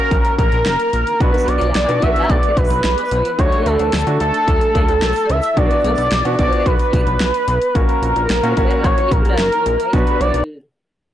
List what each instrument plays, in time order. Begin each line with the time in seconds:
Already playing: grand piano A#3 C#4 F#4, analog synth lead A#4, downlifter
0.11 analog synth bass A#1, kick, closed hi-hat
0.25 closed hi-hat
0.38 analog synth bass A#1, analog synth lead A#4, kick, closed hi-hat
0.52 analog synth bass A#1, closed hi-hat
0.66 analog synth bass F#1, snare, closed hi-hat
0.80 closed hi-hat
0.93 analog synth bass A#1, closed hi-hat
1.07 closed hi-hat
1.20 analog synth bass B1, grand piano B3 D4 F#4, analog synth lead B4, kick, closed hi-hat
1.34 closed hi-hat
1.48 analog synth bass B1, analog synth lead D5, closed hi-hat
1.61 analog synth bass B1, closed hi-hat
1.75 analog synth bass B1, analog synth lead D5, snare, closed hi-hat
1.89 analog synth bass B2, grand piano B3 D4 F#4, closed hi-hat
2.02 analog synth bass B1, grand piano B3 D4 F#4, analog synth lead E5, kick, closed hi-hat
2.16 closed hi-hat
2.30 analog synth bass B1, analog synth lead D5, kick, closed hi-hat
2.43 closed hi-hat
2.57 analog synth bass B1, analog synth lead B4, kick, closed hi-hat
2.70 analog synth bass B1, closed hi-hat
2.84 analog synth bass B1, snare, closed hi-hat
2.98 closed hi-hat
3.11 analog synth bass B1, closed hi-hat
3.25 closed hi-hat
3.39 analog synth bass D2, grand piano A3 D4 F#4, analog synth lead C#5, kick, closed hi-hat
3.52 closed hi-hat
3.66 analog synth bass D2, analog synth lead A4, closed hi-hat
3.79 analog synth bass D2, closed hi-hat
3.93 analog synth bass D2, snare, closed hi-hat
4.07 analog synth bass D3, grand piano A3 D4 F#4, closed hi-hat
4.20 analog synth bass D2, grand piano A3 D4 A4, analog synth lead A4, closed hi-hat
4.34 closed hi-hat
4.48 analog synth bass D2, kick, closed hi-hat
4.61 closed hi-hat
4.75 analog synth bass D2, kick, closed hi-hat
4.89 analog synth bass D2, closed hi-hat
5.02 analog synth bass B1, snare, closed hi-hat
5.16 closed hi-hat
5.30 analog synth bass C#2, analog synth lead E5, closed hi-hat
5.43 closed hi-hat
5.57 analog synth bass B1, grand piano B3 D4 F#4, analog synth lead D5, kick, closed hi-hat
5.71 closed hi-hat
5.84 analog synth bass B1, closed hi-hat
5.98 analog synth bass B1, closed hi-hat
6.11 analog synth bass B1, snare, closed hi-hat
6.25 analog synth bass B2, grand piano B3 D4 F#4, closed hi-hat
6.39 analog synth bass B1, grand piano B3 D4 F#4, analog synth lead D5, kick, closed hi-hat
6.53 closed hi-hat
6.66 analog synth bass B1, analog synth lead B4, kick, closed hi-hat
6.79 closed hi-hat
6.93 analog synth bass B1, kick, closed hi-hat
7.07 analog synth bass B1, closed hi-hat
7.20 analog synth bass B1, snare, closed hi-hat
7.34 closed hi-hat
7.48 analog synth bass B1, closed hi-hat
7.62 closed hi-hat
7.75 analog synth bass A#1, grand piano A#3 C#4 F#4, analog synth lead A#4, kick, closed hi-hat
7.89 closed hi-hat
8.02 analog synth bass A#1, closed hi-hat
8.16 analog synth bass A#1, closed hi-hat
8.30 analog synth bass A#1, snare, closed hi-hat
8.43 analog synth bass A#2, grand piano A#3 C#4 F#4, closed hi-hat
8.57 analog synth bass A#1, grand piano A#3 C#4 F#4, kick, closed hi-hat
8.71 closed hi-hat
8.84 analog synth bass A#1, analog synth lead C#5, kick, closed hi-hat
8.98 closed hi-hat
9.11 analog synth bass A#1, analog synth lead A#4, kick, closed hi-hat
9.25 analog synth bass A#1, closed hi-hat
9.39 analog synth bass F#1, snare, closed hi-hat
9.52 closed hi-hat
9.66 analog synth bass A#1, closed hi-hat
9.80 closed hi-hat
9.93 analog synth bass B1, grand piano B3 D4 F#4, analog synth lead B4, kick, closed hi-hat
10.07 closed hi-hat
10.20 analog synth bass B1, analog synth lead D5, closed hi-hat
10.34 analog synth bass B1, closed hi-hat